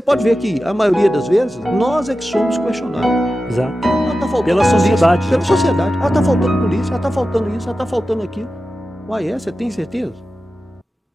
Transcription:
0.10 B1 F#4 D#5
0.94 F#3 B3 F#4 B4 G#5
1.62 B1 F#5
1.66 A#4
2.33 G#3 B3 E4 G#4 E5
2.97 B1
3.03 F#3 B3 D#4 B4 F#5
3.83 D#2 F#3 B3 D#4 D#5 B5
4.60 F#2 F#3 B3 D#4 B4 G#5
5.48 F#2 F#3 C#4 E4 C#5 A#5
6.04 B1
6.12 F#2
6.19 F#3
6.26 B3
6.33 D#4
6.41 F#4
6.47 D#6

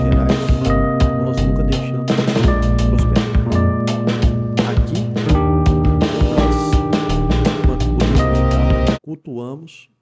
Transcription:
Already playing: C2 C3 A#3 D#5
0.12 C2, kick
0.29 snare, open hi-hat
0.49 kick
0.61 C3, closed hi-hat
0.65 G1 A#3
0.70 D#5
1.00 kick, closed hi-hat
1.37 G1, closed hi-hat
1.56 G1
1.72 closed hi-hat
2.08 snare, closed hi-hat
2.18 snare, closed hi-hat
2.27 snare, closed hi-hat
2.35 A#2, snare, closed hi-hat
2.43 A#1 G#3, kick, closed hi-hat
2.48 D5
2.62 closed hi-hat
2.79 A#1, closed hi-hat
2.99 A#1, kick
3.16 snare, closed hi-hat
3.35 kick
3.46 A#2
3.50 F2 G#3, closed hi-hat
3.55 D5
3.87 closed hi-hat
4.07 snare
4.22 kick, closed hi-hat
4.57 snare, closed hi-hat
4.77 kick
4.95 closed hi-hat
5.16 snare
5.26 D#3, kick, closed hi-hat
5.30 D#2 D4
5.35 G4
5.66 D#2, kick, closed hi-hat
5.85 D#2, kick
6.01 snare, open hi-hat
6.21 kick
6.32 D#3
6.36 A#1 D4, snare, closed hi-hat
6.41 G4
6.72 kick, closed hi-hat
6.93 snare, closed hi-hat
7.08 D#1, closed hi-hat
7.28 A#1, snare
7.45 snare, closed hi-hat
7.64 D#1, kick
7.79 A#1, closed hi-hat
7.99 A#1, snare, closed hi-hat
8.11 C3
8.15 C2 A#3 C4 G4 A#4 D#5, kick, closed hi-hat
8.20 D#5
8.35 closed hi-hat
8.51 C2, closed hi-hat
8.70 C2, kick
8.87 snare, closed hi-hat

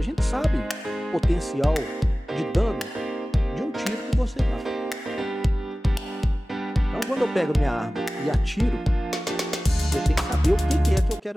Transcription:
0.18 G#3 C4 D#4 A#4, kick
0.44 G#3 C4 D#4 G#4, kick
0.71 finger snap
0.84 G#3 C4 D#4 G#4
1.23 A#3 C4 D#4 G4, kick
1.63 A#3 C4 D#4 G4, kick
1.76 finger snap
2.02 kick
2.28 A#3 C4 D#4 G4
2.55 A#3 C4 D#4 G4, kick
2.81 finger snap
2.95 A#3 C4 D#4 G4
3.34 A#3 C4 D#4 G4, kick
3.74 A#3 C4 D#4 A#4
3.86 finger snap
4.13 kick
4.39 A#3 C4 D#4 G4, kick
4.65 A#3 C4 D#4 G4
4.92 finger snap
5.05 A#3 C4 D#4 G4
5.17 G3 B3 D4 G4
5.44 kick
5.84 G3 B3 D4 G4, kick
5.97 finger snap
6.23 kick
6.49 G3 B3 D4 G4
6.76 G3 B3 D4 G4, kick
7.02 finger snap
7.16 G3 B3 D4 G4
7.55 F3 A#3 D4 F4, kick
7.95 F3 A#3 D4 G4
8.08 finger snap
8.34 kick
8.60 F3 A#3 D4 F4, kick
8.86 F3 A#3 D4 F4, kick
9.13 snare
9.27 F3 A#3 D4 G4, snare
9.39 snare
9.53 snare
9.65 D2 F3 G#3 D4 F4, kick, closed hi-hat, crash
9.79 closed hi-hat
9.92 F3 G#3 D4 F4, closed hi-hat
10.06 C2, kick, closed hi-hat
10.17 snare, clap, closed hi-hat
10.32 D2, closed hi-hat
10.44 F3 G#3 D4 F4, kick, closed hi-hat
10.59 closed hi-hat
10.71 closed hi-hat
10.85 closed hi-hat
10.97 kick, closed hi-hat
11.11 closed hi-hat

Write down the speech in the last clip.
gente sabe o potencial de dano de um tiro que você dá. Então, quando eu pego minha arma e atiro, eu tenho que saber o que, que é que eu quero